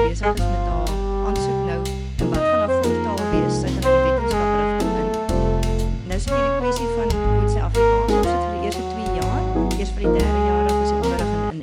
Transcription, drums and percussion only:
0.37 kick, ride
0.71 kick
0.87 hi-hat pedal, ride
1.35 kick, ride
1.85 hi-hat pedal, ride
2.19 ride
2.34 kick, ride
2.83 hi-hat pedal, ride
3.17 ride
3.32 kick
3.66 snare
3.82 hi-hat pedal, ride
4.31 kick, ride
4.80 hi-hat pedal, ride
5.14 ride
5.29 kick, ride
5.63 ride
5.78 hi-hat pedal
6.12 ride
6.27 kick, ride
6.76 hi-hat pedal, ride
7.10 kick, ride
7.74 hi-hat pedal, ride
8.08 snare, ride
8.23 kick, ride
8.72 hi-hat pedal, ride
9.06 ride
9.21 kick, ride
9.71 hi-hat pedal, ride
10.19 kick, ride
10.69 hi-hat pedal, ride
11.03 snare, ride
11.18 kick, ride

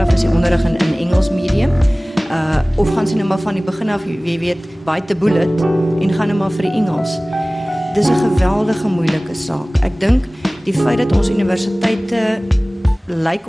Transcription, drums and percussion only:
0.10 kick, closed hi-hat
0.45 closed hi-hat, shaker
0.80 snare, closed hi-hat
1.13 kick, shaker
1.48 closed hi-hat
1.81 kick, shaker
2.17 snare, closed hi-hat
2.52 shaker
8.37 kick, closed hi-hat
8.73 closed hi-hat
9.07 snare, closed hi-hat
9.75 kick, closed hi-hat
10.09 kick
10.45 snare, closed hi-hat
11.13 kick, closed hi-hat
11.83 snare, closed hi-hat
12.51 kick, closed hi-hat
12.85 kick

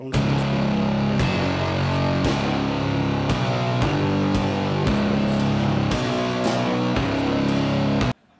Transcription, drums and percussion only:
0.14 kick, crash
1.20 kick, crash
2.25 kick, snare, crash
3.30 kick, crash
3.82 kick
4.35 kick, crash
4.87 kick
5.39 crash
5.91 kick, crash
6.44 snare, crash
6.96 kick
7.48 crash
8.01 kick

